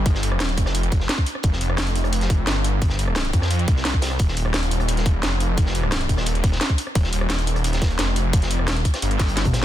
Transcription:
Already playing: detuned saw bass G1
0.06 kick, closed hi-hat
0.15 snare
0.23 closed hi-hat
0.32 cross-stick
0.40 snare, closed hi-hat
0.49 closed hi-hat
0.57 detuned saw bass F1, kick, closed hi-hat
0.66 cross-stick, snare
0.75 closed hi-hat
0.83 closed hi-hat
0.92 kick, closed hi-hat
1.00 snare
1.09 snare, closed hi-hat
1.18 kick, cross-stick
1.26 closed hi-hat
1.35 cross-stick
1.43 detuned saw bass F1, kick, closed hi-hat
1.53 snare
1.61 detuned saw bass F1, closed hi-hat
1.70 cross-stick
1.78 snare, closed hi-hat
1.87 closed hi-hat
1.95 closed hi-hat
2.04 cross-stick, closed hi-hat
2.13 closed hi-hat
2.21 snare, closed hi-hat
2.30 kick, closed hi-hat
2.47 detuned saw bass G1, snare, closed hi-hat
2.56 cross-stick
2.64 closed hi-hat
2.82 kick, closed hi-hat
2.89 snare
2.99 closed hi-hat
3.08 cross-stick
3.16 snare, closed hi-hat
3.25 closed hi-hat
3.33 detuned saw bass F2, kick, closed hi-hat
3.42 cross-stick, snare
3.51 closed hi-hat
3.59 closed hi-hat
3.68 detuned saw bass C2, kick, closed hi-hat
3.77 snare
3.85 snare, closed hi-hat
3.94 kick, cross-stick
4.02 snare, closed hi-hat
4.11 cross-stick
4.19 detuned saw bass D#1, kick, closed hi-hat
4.28 snare
4.37 detuned saw bass D#1, closed hi-hat
4.45 cross-stick
4.54 snare, closed hi-hat
4.63 closed hi-hat
4.71 closed hi-hat
4.80 cross-stick, closed hi-hat
4.88 closed hi-hat
4.97 snare, closed hi-hat
5.06 kick, closed hi-hat
5.23 detuned saw bass F1, snare, closed hi-hat
5.32 cross-stick
5.40 closed hi-hat
5.57 kick, closed hi-hat
5.66 snare
5.75 closed hi-hat
5.83 cross-stick
5.92 snare, closed hi-hat
6.01 closed hi-hat
6.09 detuned saw bass D#1, kick, closed hi-hat
6.17 cross-stick, snare
6.26 closed hi-hat
6.35 closed hi-hat
6.44 kick, closed hi-hat
6.52 snare
6.61 snare, closed hi-hat
6.70 kick, cross-stick
6.78 closed hi-hat
6.87 cross-stick
6.95 detuned saw bass D#1, kick, closed hi-hat
7.04 snare
7.13 detuned saw bass D#1, closed hi-hat
7.21 cross-stick
7.30 snare, closed hi-hat
7.39 closed hi-hat
7.47 closed hi-hat
7.56 cross-stick, closed hi-hat
7.64 closed hi-hat
7.73 snare, closed hi-hat
7.82 kick, snare, closed hi-hat
7.90 closed hi-hat
7.99 detuned saw bass F1, snare, closed hi-hat
8.07 cross-stick
8.16 closed hi-hat
8.33 kick, closed hi-hat
8.42 snare, closed hi-hat
8.51 closed hi-hat
8.59 detuned saw bass E1, cross-stick
8.68 snare, closed hi-hat
8.77 closed hi-hat
8.85 kick, closed hi-hat
8.94 cross-stick, snare, closed hi-hat
9.02 detuned saw bass G1, closed hi-hat
9.11 closed hi-hat
9.20 kick, snare, closed hi-hat
9.28 closed hi-hat
9.37 snare, closed hi-hat
9.45 kick, closed hi-hat, mid tom
9.53 snare, closed hi-hat

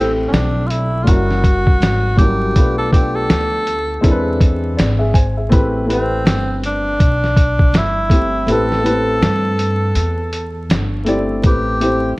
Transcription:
Already playing: upright bass A1, upright piano A3 C4 E4 G4, alto saxophone C4
0.00 upright piano A4
0.28 alto saxophone C#4
0.33 upright bass B1, alto saxophone D4, snare, closed hi-hat
0.67 alto saxophone E4 F4, closed hi-hat
1.03 upright bass F#1, upright piano G3 C#4 E4, alto saxophone F4 F#4, closed hi-hat
1.07 upright piano F#4 A#4, kick
1.31 snare
1.44 kick, closed hi-hat
1.67 kick
1.80 upright bass G#1, snare, closed hi-hat
2.17 upright piano F#3 G3 C#4 E4, alto saxophone G4, kick, closed hi-hat
2.21 upright piano A#4
2.54 upright bass B1, upright piano A3 B3 D4 F4 B4, kick, closed hi-hat
2.78 alto saxophone A4
2.90 upright piano A3 B3 D4 F4, alto saxophone G4, kick, closed hi-hat
2.95 upright piano G4
3.15 alto saxophone A4
3.30 upright bass D2, snare, closed hi-hat
3.67 closed hi-hat
4.01 upright bass E2, upright piano G#3 C4 D4 E4 A#4, kick, closed hi-hat
4.11 upright piano B4
4.41 kick, closed hi-hat
4.77 upright bass G#1, upright piano D5, snare, closed hi-hat
4.99 upright piano G#4 E5
5.14 upright piano C5 G#5, kick, closed hi-hat
5.37 upright piano G#4 E5
5.49 upright bass A1, upright piano A3 C4 E4 G4 B4, kick, closed hi-hat
5.85 upright piano A3 C4 E4 G4 B4
5.90 alto saxophone C4, closed hi-hat
6.25 upright bass G1, snare, closed hi-hat
6.63 alto saxophone D4, closed hi-hat
7.00 upright bass B1, kick, closed hi-hat
7.24 snare
7.37 kick, closed hi-hat
7.59 kick
7.73 upright bass G1, snare, closed hi-hat
7.77 alto saxophone E4
8.09 upright piano A3 C4 E4 G4 A4, kick, closed hi-hat
8.46 upright bass A1, upright piano A3 C4 E4 G4 B4, closed hi-hat
8.52 alto saxophone A4
8.72 snare
8.82 upright piano A3 B3 E4 G4 B4
8.86 upright piano C4, closed hi-hat
9.22 upright bass G2, snare, closed hi-hat
9.59 closed hi-hat
9.95 upright bass E2, closed hi-hat
10.33 closed hi-hat
10.70 upright bass G1, snare, closed hi-hat
11.05 upright piano A3 C4 E4 G4 D5, closed hi-hat
11.42 upright bass A1, upright piano A3 C4 E4 G4, kick, closed hi-hat
11.46 alto saxophone G4, upright piano B4
11.80 upright piano A3 C4 E4 G4 C5, closed hi-hat

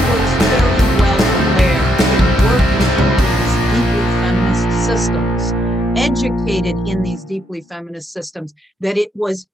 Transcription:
0.00 picked electric bass F1, overdriven electric guitar F2 C3 F3 A3 C4
0.19 picked electric bass F1, overdriven electric guitar A3 C4
0.23 overdriven electric guitar F3
0.39 picked electric bass F1, overdriven electric guitar C3 F3 A3 C4, snare, open hi-hat
0.59 picked electric bass F1, overdriven electric guitar F2 C3 F3 A3 C4, kick
0.79 picked electric bass C2, overdriven electric guitar C3 F3 A3 C4, kick, open hi-hat
0.99 picked electric bass F1, overdriven electric guitar F3 A3 C4, kick
1.18 picked electric bass A#1, overdriven electric guitar F2 C3 F3 A3 C4, snare, open hi-hat
1.38 picked electric bass D2, overdriven electric guitar F3 A3 C4
1.57 picked electric bass C2, overdriven electric guitar C3 G3 C4 E4, kick, open hi-hat
1.78 picked electric bass C2, overdriven electric guitar G3 C4 E4
1.98 picked electric bass C2, overdriven electric guitar C3 G3 C4, snare, open hi-hat
2.03 overdriven electric guitar E4
2.19 picked electric bass C2, overdriven electric guitar C3 G3 C4 E4, kick
2.39 picked electric bass C2, overdriven electric guitar C3 G3 C4 E4, kick, open hi-hat
2.59 picked electric bass C2, overdriven electric guitar G3 C4 E4, kick
2.78 picked electric bass C2, overdriven electric guitar C3 G3 C4 E4, snare
2.98 picked electric bass C2, overdriven electric guitar G3 C4 E4, floor tom
3.18 picked electric bass A#1, overdriven electric guitar A#2 F3 A#3 D4, kick, floor tom, open hi-hat

